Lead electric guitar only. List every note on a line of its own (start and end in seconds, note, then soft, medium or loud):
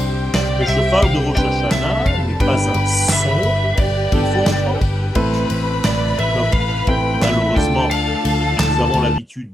0.35 0.62 D5 loud
0.62 0.68 F5 medium
0.69 1.03 E5 medium
1.03 1.13 F5 loud
1.36 1.68 G5 loud
1.71 2.03 E5 loud
2.07 2.16 F5 loud
2.41 3.12 G5 loud
3.12 3.75 E5 loud
3.79 4.78 D5 medium
5.85 6.17 D5 medium
6.19 6.53 E5 medium
6.53 6.85 F5 loud
6.89 7.24 G5 loud
7.23 7.54 E5 loud
7.55 7.91 G5 loud
7.90 8.55 F5 loud
8.58 9.18 A5 loud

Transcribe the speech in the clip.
Le chauffard de Rosh Hashanah n'est pas un son qu'il faut entendre, comme malheureusement nous avons l'habitude